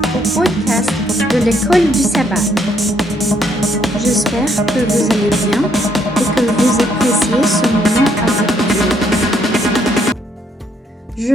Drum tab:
HH |x-oxx-oxx-oxxxox|x-oxx-oxx-oxxxox|x-oxx-oxx-o-xxox|x-oxx-oxx-oxxxox|
SD |o---o---o---o---|o---o---o---o---|o---o---o---o---|o-o-o-o-o-o-o-o-|
BD |o---o---o---o---|o---o---o---o---|o---o---o---o---|o---o---o---o---|

HH |x-oxx-oxx-oxxxox|x-o-x-o-x-oxxxox|
SD |o-o-o-o-o-o-o-o-|oooooooooooooooo|
BD |o---o---o---o---|o---o---o---o---|